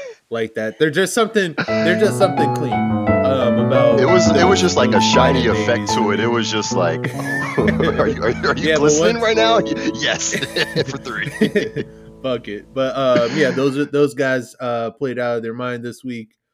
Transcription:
grand piano
1.68 A2 A4 E5
2.03 B2
2.20 C#3 F#5
2.37 B2 G#5
2.72 A2 F#5
2.90 G#2
3.07 G2 A4 E5
3.41 A2 D5
3.58 B2
3.75 C#3 C#5
3.92 B2
4.08 A2 E5
4.26 G2
4.42 F#2 A4 F#5
4.77 A2
4.95 A5
5.13 E2 B5
5.50 G#2
5.89 A2 A4 A5
6.71 B2
7.14 C#3
7.59 A1 E2
9.34 E4 A4 C#5

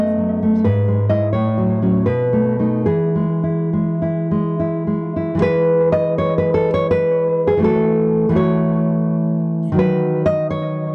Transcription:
nylon-string guitar
Already playing: F#2 A3 B3 A4 D#5
0.18 F#3
0.43 A3
0.64 G#2 B4
0.88 G#3
1.09 G#3 E4 D#5
1.33 A2 C#5
1.58 F#3
1.82 F#3 C#4
2.06 B2 B4
2.33 A3
2.59 A3 D#4
2.86 E3 G#4
3.15 G#3
3.43 E4
3.73 G#3
4.02 E4
4.31 G#3
4.59 E4
4.87 G#3
5.16 E4
5.35 E3 G#3
5.41 G#4 B4
5.92 D#5
6.18 C#5
6.38 B4
6.54 A4
6.74 C#5
6.91 B4
7.47 G#4
7.57 E3 A3
7.63 F#4 A4
8.29 E3 A3
8.35 F#4 C#5
9.72 D#3 F#3
9.77 F#4 B4
10.26 D#5
10.51 C#5

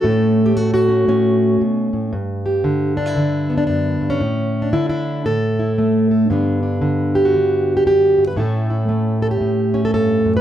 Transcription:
steel-string acoustic guitar
Already playing: A4
0.04 A2 A3 C#4
0.46 G4
0.57 A3 F#4
0.74 F#4
0.89 C#4
1.08 A2 C#4
1.61 B2
1.93 A2
2.13 G2
2.46 G4
2.64 D3
2.97 D4
3.06 E4
3.16 D3
3.50 B3
3.58 D4
3.67 F#2 D4
4.01 G2
4.10 C#4
4.21 A2
4.62 D4
4.73 D3 E4
4.89 E4
5.25 A2 A4
5.59 E4
5.78 A3
6.11 A4
6.30 G2 D3 B3 D4
6.63 D4
6.81 D3
7.15 G4
7.25 F#4
7.34 D3
7.77 G4
7.85 F#2 G4
8.18 G2
8.27 B4
8.37 A2 A3 C#4 E4 A4
8.70 E4
8.89 A3
9.22 A4
9.31 G4
9.41 A2
9.74 C#4
9.85 A4
9.93 G2 A4
10.25 F#2
10.37 B4

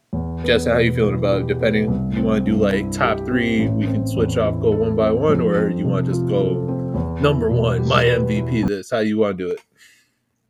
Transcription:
felt piano
0.13 E2
0.43 B3
0.73 B2
1.03 E4
1.32 G4
1.60 B3
1.88 C2
2.16 C4
2.46 G2
2.73 E4
3.03 G4
3.31 C4
3.59 A1
3.87 C4
4.16 E2
4.44 E4
4.72 A4
5.00 C4
5.29 F2
5.57 C4
5.85 C3
6.12 F4
6.40 A4
6.68 C4
6.94 E2
7.22 E4
7.51 B2
7.78 G4
8.07 B4
8.36 E4
8.63 C2

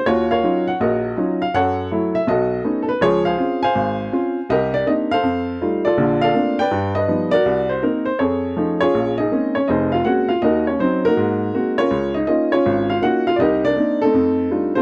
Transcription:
upright piano
0.06 D#2 F4 F#4 C#5
0.31 A#4 C#5 F5
0.43 F#3 C#4 D#4 F4
0.68 F#5
0.80 A#1 F#4 A#4 D#5
1.17 F#3 C#4 D#4 F4
1.42 F5
1.54 F#2 A4 C#5 F#5
1.91 F#3 A3 E4
2.15 E5
2.27 B1 F#4 A4 D#5
2.64 A3 B3 C#4 D#4
2.83 A4
2.89 B4
3.01 C#2 F3 F4 G#4 C#5
3.25 G#4 C5 F5
3.37 C4 C#4 F4
3.63 C5 F5 G#5
3.75 G#1
4.12 C4 C#4 F4
4.49 C2 G4 A#4 D#5
4.74 D5
4.86 A#3 C4 D4 D#4 D#5
5.11 A4 C5 F5
5.23 F2
5.61 G3 A3 D#4 F4
5.85 F4 A4 D5
5.98 A#1 D3
6.21 A4 D5 F5
6.34 A3 A#3 C4 D4
6.59 B4 D5 G5
6.71 G2
6.95 B4 D#5
7.08 F3 G3 B3 D#4
7.31 F#4 A#4 D5
7.46 C2
7.69 C5
7.82 A#3 C4 D#4 A#4
8.05 C5
8.19 F2 G#4 A4 C#5
8.57 F3 A3 C#4 D#4
8.81 C#4 F4 G#4 C#5
8.95 A#1
9.18 D#4 G#4 D#5
9.31 G#3 A#3 C4 C#4
9.55 C#4 C#5
9.68 F1 F2 D#4 G#4 C5 D#5
9.92 F4 F5
10.05 G#3 A#3 C4 C#4 F#4 F#5
10.29 F4 F5
10.42 D#2 D#4 F#4 A#4 D#5
10.67 C#4 C#5
10.79 F#3 C4 C#4 D#4 C5
11.05 A#3 D#4 F#4 A#4
11.17 G#2
11.54 G#3 A#3 C4 F#4
11.78 C#4 F4 A#4 C#5
11.91 C#2
12.14 D#4 D#5
12.27 A#3 C#4 D#4 F4 D#5
12.52 C#4 F4 C#5
12.66 G#1
12.90 F4 F5
13.02 A#3 C#4 D#4 F4 F#4 F#5
13.27 F4 F5
13.36 C2 D5 D#5
13.41 D#4 G4 A#4
13.65 D4 A#4 D5
13.76 A#3 C4 D4 D#4
14.02 A3 C4 D#4 A4
14.14 F2
14.51 G3 A3 D4 D#4 F4
14.75 C4 F4 A4 C5

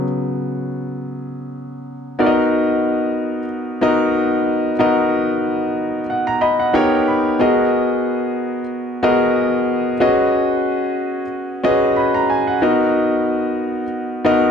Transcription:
grand piano
Already playing: C#3 F#3 B3
2.19 B3 D#4 F#4 A#4 D5
2.26 D#5
3.81 B3 D#4 F#4 A#4 D#5
4.79 B3 D#4 F#4 A#4 D#5
6.10 F#5
6.27 A#5
6.41 D#5 B5
6.60 F#5
6.73 B3 D#4 G4 A#4 C#5 G5
7.07 B5
7.39 B3 F#4 G#4 A#4 D#5
9.03 B3 F#4 G#4 A#4 D#5
10.00 C#4 F#4 G#4 B4 D#5
11.63 C#4 F#4 G#4 B4 D#5
11.96 B5
12.14 A#5
12.30 G#5
12.47 F#5
12.62 B3 D#4 F#4 A#4 D#5
14.25 B3 D#4 F#4 A#4 D#5

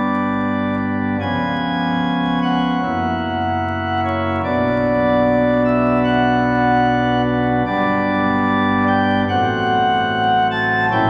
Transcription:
pipe organ
Already playing: G1 G2 G3 B3 D4 D5
1.20 C#1 C#2 F3 B3 C#4 G#5
2.43 F#5
2.83 F#1 F#2 F#3 A#3 E4
4.05 C#5
4.44 B1 B2 F#3 B3 D4 D5
5.65 E5
6.05 F#5
7.66 G1 G2 G3 B3 D4 D5
8.87 G5
9.29 A1 A2 F#3 C4 F#5
10.51 A5
10.91 A#1 A#2 E3 C#4 E4 G5

